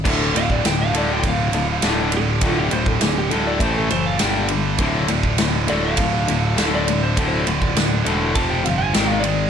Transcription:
<<
  \new Staff \with { instrumentName = "Lead electric guitar" } { \time 4/4 \key d \minor \tempo 4 = 101 r8 f''16 d''16 g''16 f''16 d''16 g''16 f''4 r8 a'16 g'16 | f'16 g'16 c''16 a'16 gis'16 g'16 a'16 d''16 c''16 a'16 c''16 f''16 g''8 r8 | r4. d''16 f''4. d''8 c''16 | a'16 c''16 d''8 r4 a''16 g''16 f''16 gis''16 g''16 f''16 d''8 | }
  \new Staff \with { instrumentName = "Distorted electric guitar" } { \clef bass \time 4/4 \key d \minor <d, a, d>8 <d, a, d>8 <d, a, d>8 <d, a, d>8 <d, a, d>8 <d, a, d>8 <d, a, d>8 <d, a, d>8 | <d, a, d>8 <d, a, d>8 <d, a, d>8 <d, a, d>8 <a, e a>8 <a, e a>8 <g, d g>8 <g, d g>8 | <d, a, d>8 <d, a, d>8 <d, a, d>8 <d, a, d>8 <d, a, d>8 <d, a, d>8 <d, a, d>8 <d, a, d>8 | <d, a, d>8 <d, a, d>8 <d, a, d>8 <d, a, d>8 <f, c f>8 <f, c f>8 <gis, dis gis>8 <gis, dis gis>8 | }
  \new Staff \with { instrumentName = "Overdriven electric guitar" } { \clef bass \time 4/4 \key d \minor <d, a, d>8 <d, a,>8 <d, a,>8 <d, a, d>8 <d, a,>8 <d, a,>8 <d, a, d>8 <d, a,>8 | <d, a, d>8 <d, a,>8 <d, a,>8 <d, a, d>8 <a, e a>8 <a, e>8 <g, d g>8 <g, d>8 | <d, a, d>8 <d, a,>8 <d, a,>8 <d, a, d>8 <d, a,>8 <d, a,>8 <d, a, d>8 <d, a,>8 | <d, a, d>8 <d, a,>8 <d, a,>8 <d, a, d>8 <f, c f>8 <f, c>8 <gis, dis gis>8 <gis, dis>8 | }
  \new Staff \with { instrumentName = "Picked electric bass" } { \clef bass \time 4/4 \key d \minor d,,8 d,,8 d,,8 d,,8 d,,8 d,,8 d,,4 | d,,8 d,,8 d,,8 d,,8 a,,8 fis,,8 g,,4 | d,,8 d,,8 d,,8 d,,8 d,,8 d,,8 d,,4 | d,,8 d,,8 d,,8 e,,8 f,,8 g,,8 gis,,4 | }
  \new DrumStaff \with { instrumentName = "Drums" } \drummode { \time 4/4 <cymc bd>8 cymr16 bd16 <cymr sn>8 cymr8 <bd cymr>8 cymr8 <cymr sn>8 cymr8 | <bd cymr>8 cymr16 bd16 <cymr sn>8 cymr8 <bd cymr>8 cymr8 <cymr sn>8 cymr8 | <bd cymr>8 cymr16 bd16 <cymr sn>8 cymr8 <bd cymr>8 cymr8 <cymr sn>8 cymr8 | <bd cymr>8 cymr16 bd16 <cymr sn>8 cymr8 <bd cymr>8 cymr8 <cymr sn>8 cymr8 | }
>>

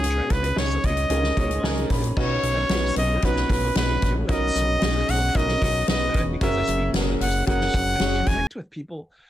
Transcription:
<<
  \new Staff \with { instrumentName = "Trumpet" } { \time 4/4 \key b \major \tempo 4 = 113 gis'8 b'8 cis''8 dis''2 r8 | cis''4. dis''8 b'4 b'8. r16 | dis''4. fis''8 dis''4 dis''8. r16 | e''4 r8 fis''8 fis''4. gis''8 | }
  \new Staff \with { instrumentName = "Grand piano" } { \time 4/4 \key b \major << { gis,4 r2 gis''8 b''8 | r1 | r1 | cis4. r2 r8 | } \\ { <cis' dis' gis' cis''>8 r8 <cis' dis' gis' cis''>4 <cis' dis' gis' ais'>8 <cis' dis' gis' cis''>8 <cis' dis' gis' ais'>4 | <cis' dis' fis' b'>4 <cis' dis' fis' b'>4 <cis' dis' fis' b'>4 <cis' dis' fis' b'>4 | <cis' dis' fis' ais'>4 <cis' dis' fis' gis'>4 <cis' dis' fis' ais'>4 <cis' dis' fis' b'>4 | <cis' fis' gis' ais'>4 <cis' fis' gis' ais'>4 <cis' fis' gis' ais'>4 <cis' fis' gis' cis''>4 | } >> }
  \new Staff \with { instrumentName = "Analog synth bass" } { \clef bass \time 4/4 \key b \major cis,8 cis,8 cis,8 cis,8 cis,8 cis,8 cis,8 ais,,8 | b,,8 b,,8 b,,8 b,,8 b,,8 b,,8 b,,8 ais,,8 | b,,8 b,,8 b,,8 b,,8 b,,8 b,,8 b,,8 e,,8 | fis,,8 fis,,8 fis,,8 fis,,8 fis,,8 fis,,8 fis,,8 e,,8 | }
  \new DrumStaff \with { instrumentName = "Drums" } \drummode { \time 4/4 hh8 <hh bd>16 hh16 sn8 <hh bd>16 hh16 hh16 sn16 <hh bd>16 hh16 sn16 hh16 <hho bd>16 hh16 | <cymc bd>8 <hho hhp>8 <hho hhp sn>8 <hho hhp>8 <hho hhp bd>16 sn16 <hho hhp bd>8 <hho hhp sn>8 <hho hhp bd>8 | <hho hhp bd>8 <hho hhp>8 <hho hhp sn>8 <hho hhp>8 <hho hhp bd>16 sn16 <hho hhp bd>8 <hho hhp sn>8 <hho hhp bd>8 | <hho hhp bd>8 <hho hhp>8 <hho hhp sn>8 <hho hhp>8 <hho hhp bd>16 sn16 <hho hhp bd>8 <hho hhp sn>8 <hho hhp bd>8 | }
>>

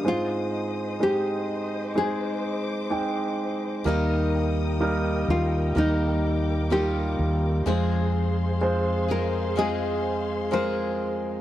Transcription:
<<
  \new Staff \with { instrumentName = "String section" } { \time 4/4 \key ees \major \tempo 4 = 63 << { ees'''2 d'''2 | ees'''2 d'''2 | <c'' c'''>1 | } \\ { <c'' ees''>1 | <bes' g''>1 | <aes' f''>1 | } >> }
  \new Staff \with { instrumentName = "Nylon-string guitar" } { \time 4/4 \key ees \major f'4 g'4 aes'4. r8 | r4. f'8 ees'4 g'4 | r4. bes'8 aes'4 c''4 | }
  \new Staff \with { instrumentName = "Grand piano" } { \time 4/4 \key ees \major <aes c' ees' c''>4 <aes c' ees' c''>4 <aes c' ees' c''>4 <aes c' ees' g''>4 | <g bes ees' bes'>4 <g bes ees' bes'>4 <g bes ees' bes'>4 <g bes ees' f'>4 | <aes c' f' c''>4 <aes c' f' c''>4 <aes c' f' ees''>4 <aes c' f' bes'>4 | }
  \new Staff \with { instrumentName = "Grand piano" } { \clef bass \time 4/4 \key ees \major aes,4. r2 r8 | ees4. r2 r8 | r1 | }
  \new Staff \with { instrumentName = "Steel-string acoustic guitar" } { \time 4/4 \key ees \major r1 | <ees bes ees' g'>2 <ees bes ees' g'>4 <ees bes ees' g'>4 | <f, c f aes c' aes'>4. <f aes c' aes'>8 <f aes c' aes'>4 <f aes c' aes'>4 | }
  \new Staff \with { instrumentName = "Fretless electric bass" } { \clef bass \time 4/4 \key ees \major r1 | ees,4. ees,8 ees,4. ees,8 | f,1 | }
>>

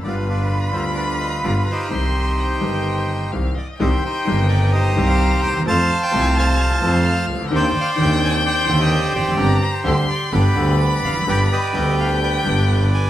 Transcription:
<<
  \new Staff \with { instrumentName = "Violin" } { \time 4/4 \key c \minor \tempo 4 = 128 b''1 | c'''4 g''2 f''8 ees''8 | g''2 bes''2 | a''2. f''4 |
g''1 | bes''4 c'''4 b''2~ | b''4 g''2. | }
  \new Staff \with { instrumentName = "Bandoneon" } { \time 4/4 \key c \minor << { d''8 b'4 c''8 d''8 ees''8 d''8 c''8~ | c''2. r8 d''8 | ees''8 c''4 d''8 ees''8. f''8. g''8 | a''8. g''8. a''2 r8 |
g''8 f''8 g''8 aes''8 g''8. ees''8. d''8~ | d''8 c''4 d''8 g''4 r8 f''8 | g''8 ees''4 f''8 g''8. r8. aes''8 | } \\ { <f' b'>8 <d' f'>4. <f' b'>4. <ees' g'>8~ | <ees' g'>2. r4 | <g' c''>8 <ees' g'>4. <g' c''>8. c''4~ c''16 | <c'' f''>8. c''8. <c'' f''>2 r8 |
<c'' d''>2 <c'' d''>8. <g' c''>8. g'8~ | g'8 g'4. <b' d''>2 | <b' d''>8 <g' b'>4. <b' d''>2 | } >> }
  \new Staff \with { instrumentName = "String section" } { \time 4/4 \key c \minor r1 | r1 | <g c' ees'>8 r8 <g c' ees'>4. <g c' ees'>4. | <a c' f'>8 r8 <a c' f'>4. <a c' f'>4. |
<c' d' ees'>8 r8 <c' d'>4. <d c'>4. | <c' d' g'>8 r8 <c' d' g'>8 r8 <b d' g'>8 <b d' g'>4. | <b d' g'>8 r8 <b d' g'>4. <b d' g'>4. | }
  \new Staff \with { instrumentName = "Grand piano" } { \clef bass \time 4/4 \key c \minor << { <g,, g, d g b f'>4. <d, d g b f'>4. <g,, g, d g b f'>8 r8 | <c, c ees g c' g'>4. <g,, g, ees g c' g'>4. <c, c ees g c' g'>8 r8 | <c, c ees g c' g'>8 r8 <g,, g, ees g c' g'>4. <c, c ees g c' g'>4. | <f, f a c' a'>8 r8 <c, c f a c' a'>4. <f, f a c' a'>4. |
<ees, ees c' d' g'>8 r8 <ees, ees c' d' g'>4. <ees, d ees c' g'>4. | <g,, g, d g c' g'>8 r8 <d, d g c' g'>8 r8 <g,, g, d g b g'>8 <d, d g b g'>4. | <g,, g, d g b g'>8 r8 <d, d g b g'>4. <g,, g, d g b g'>4. | } \\ { r1 | r1 | r2. r8 r32 d,32 ees,32 e,32 | r2. r8 r32 c,32 des,32 d,32 |
r2. r8 r32 e,32 f,32 fis,32 | r2. r8 r32 e,32 f,32 fis,32 | r1 | } >> }
  \new Staff \with { instrumentName = "Double bass" } { \clef bass \time 4/4 \key c \minor g,,4. d,4. g,,8 r8 | c,4. g,,4. c,8 r8 | c,8 r8 g,,4. c,4 ees,8 | f,8 r8 c,4. f,4 des,8 |
ees,8 r8 ees,4. ees,4 f,,8 | g,,8 r8 d,8 r8 g,,8 d,4 f,,8 | g,,8 r8 d,4. g,,4. | }
>>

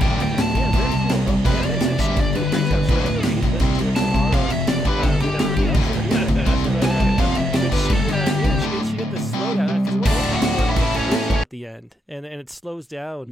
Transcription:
<<
  \new Staff \with { instrumentName = "Lead electric guitar" } { \time 4/4 \key c \lydian \tempo 4 = 168 <d'' g''>8 <d'' g''>8 a''2 r4 | b'8 d''4 e''8 d''8 b'8 b'4~ | b'4 r2 a''4 | f''8 e''8 d''8 b'8 a'8 g'4. |
r2. a''4 | f''8 e''8 d''8 b'8 a'8 g'4. | r1 | <d' d''>8. <fis' fis''>16 <fis' fis''>8. <e' e''>8. <cis' cis''>4 <cis' cis''>8 | }
  \new Staff \with { instrumentName = "Distorted electric guitar" } { \clef bass \time 4/4 \key c \lydian <d, a, d>8 <d, a,>8 <d, a,>8 <d, a,>8 <c g c'>8 <c g>8 <c g>8 <c g>8 | <f, c f>8 <f, c>8 <f, c>8 <g, d g>8 <g, d>8 <g, d>8 <g, d>8 <g, d>8 | <d, a, d>8 <d, a,>8 <d, a,>8 <d, a,>8 <c g c'>8 <c g>8 <c g>8 <c g>8 | <f, c f>8 <f, c>8 <f, c>8 <g, d g>8 <g, d>8 <g, d>8 <g, d>8 <g, d>8 |
<d, a, d>8 <d, a,>8 <d, a,>8 <d, a,>8 <c g c'>8 <c g>8 <c g>8 <c g>8 | <f, c f>8 <f, c>8 <f, c>8 <g, d g>8 <g, d>8 <g, d>8 <g, d>8 <g, d>8 | <d, a, d>8 <d, a,>8 <d, a,>8 <d, a,>8 <c g c'>8 <c g>8 <c g>8 <c g>8 | <d, a, d>2 <a, e a>2 | }
  \new Staff \with { instrumentName = "Overdriven electric guitar" } { \clef bass \time 4/4 \key c \lydian <d, a, d>8 <d, a,>8 <d, a,>8 <d, a,>8 <c g c'>8 <c g>8 <c g>8 <c g>8 | <f, c f>8 <f, c>8 <f, c>8 <g, d g>8 <g, d>8 <g, d>8 <g, d>8 <g, d>8 | <d, a, d>8 <d, a,>8 <d, a,>8 <d, a,>8 <c g c'>8 <c g>8 <c g>8 <c g>8 | <f, c f>8 <f, c>8 <f, c>8 <g, d g>8 <g, d>8 <g, d>8 <g, d>8 <g, d>8 |
<d, a, d>8 <d, a,>8 <d, a,>8 <d, a,>8 <c g c'>8 <c g>8 <c g>8 <c g>8 | <f, c f>8 <f, c>8 <f, c>8 <g, d g>8 <g, d>8 <g, d>8 <g, d>8 <g, d>8 | <d, a, d>8 <d, a,>8 <d, a,>8 <d, a,>8 <c g c'>8 <c g>8 <c g>8 <c g>8 | <d, a, d a fis'>4. <d, a, d a fis'>8 <a, e a cis' e' a'>4. <a, e a cis' e' a'>8 | }
  \new Staff \with { instrumentName = "Picked electric bass" } { \clef bass \time 4/4 \key c \lydian d,,8 d,,8 d,,8 d,,8 c,8 c,8 c,8 c,8 | f,,8 f,,8 f,,8 g,,8 g,,8 g,,8 g,,8 g,,8 | d,,8 d,,8 d,,8 b,,8 c,8 c,8 c,8 c,8 | f,,8 f,,8 fis,,8 g,,8 g,,8 g,,8 g,,8 g,,8 |
d,,8 d,,8 d,,8 d,,8 c,8 c,8 c,8 c,8 | f,,8 f,,8 f,,8 g,,8 g,,8 g,,8 g,,8 c,8 | r1 | d,,8 d,,8 d,,8 a,,8 a,,8 a,,8 a,8 a,,8 | }
  \new DrumStaff \with { instrumentName = "Drums" } \drummode { \time 4/4 <cymc bd>8 cymc8 <cymc sn>8 <cymc bd>8 <cymc bd>8 cymc8 <cymc sn>8 <cymc bd>8 | <cymc bd>8 cymc8 <cymc sn>8 <cymc bd>8 <cymc bd>8 cymc8 <cymc sn>8 <cymc bd>8 | <cymc bd>8 cymc8 <cymc sn>8 <cymc bd>8 <cymc bd>8 cymc8 <cymc sn>8 <cymc bd>8 | <cymc bd>8 cymc8 <cymc sn>8 <cymc bd>8 <cymc bd>8 cymc8 <cymc sn>8 <cymc bd>8 |
<cymc bd>8 cymc8 <cymc sn>8 <cymc bd>8 <cymc bd>8 cymc8 <cymc sn>8 <cymc bd>8 | <cymc bd>8 cymc8 <cymc sn>8 <cymc bd>8 <cymc bd>8 cymc8 <cymc sn>8 <cymc bd>8 | r4 r4 r4 r4 | <cymc bd>8 cymc8 <cymc sn>8 <cymc bd>8 <cymc bd>8 cymc8 <cymc sn>8 <cymc bd>8 | }
>>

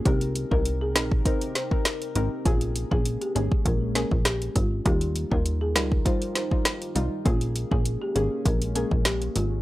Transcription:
<<
  \new Staff \with { instrumentName = "Marimba" } { \time 4/4 \key bes \dorian \tempo 4 = 100 g'8 r16 bes'16 r16 aes'16 bes'16 r16 c''16 r16 c''16 r4 r16 | f'8 r16 aes'16 r16 g'16 aes'16 r16 bes'16 r16 bes'16 r16 g'16 r16 f'16 r16 | g'8 r16 bes'16 r16 aes'16 bes'16 r16 c''16 r16 c''16 r4 r16 | f'8 r16 aes'16 r16 g'16 aes'16 r16 bes'16 r16 bes'16 r16 g'16 r16 f'16 r16 | }
  \new Staff \with { instrumentName = "Synth pluck" } { \time 4/4 \key bes \dorian <c' ees' bes'>8. <c' ees' bes'>8. <c' ees' bes'>8 <c' ees' bes'>16 r8 <c' ees' bes'>16 r8 <c' ees' bes'>16 r16 | <bes des' aes'>8. <bes des' aes'>8. <bes des' aes'>8 r8 <bes des' aes'>16 r4 r16 | <g ees' f'>8. <g ees' f'>8. <g ees' f'>8 <g ees' f'>16 r8 <g ees' f'>16 r8 <g ees' f'>16 r16 | <bes des' aes'>8. <bes des' aes'>8. <bes des' aes'>8 r8 <bes des' aes'>16 r4 r16 | }
  \new Staff \with { instrumentName = "Ambient pad" } { \time 4/4 \key bes \dorian <c c' ees' g' bes'>1 | <aes bes des'>1 | <ees ees' f' g' bes'>1 | <aes bes des'>1 | }
  \new Staff \with { instrumentName = "Analog synth bass" } { \clef bass \time 4/4 \key bes \dorian c,8. c,8. bes,,8 r4. aes,,16 r16 | bes,,8. bes,,8 r16 aes,,16 r16 bes,,8. bes,,8. aes,,8 | ees,8. ees,8. des,8 r4. c,16 r16 | bes,,8. bes,,8 r16 aes,,16 r16 bes,,8. bes,,8. aes,,8 | }
  \new DrumStaff \with { instrumentName = "Drums" } \drummode { \time 4/4 <hh bd>16 hh16 hh16 bd16 hh8 <hh sn>16 bd16 <hh bd>16 hh16 <hh sn>16 bd16 <hh sn>16 hh16 hh8 | <hh bd>16 hh16 hh16 bd16 hh16 hh16 hh16 bd16 <hh bd>8 <hh sn>16 bd16 <hh ss sn>16 hh16 <hh bd>8 | <hh bd>16 hh16 hh16 bd16 hh8 <hh sn>16 bd16 <hh bd>16 hh16 <hh sn>16 bd16 <hh sn>16 hh16 hh8 | <hh bd>16 hh16 hh16 bd16 hh8 hh8 <hh bd>16 hh16 hh16 bd16 <hh sn>16 hh16 hh8 | }
>>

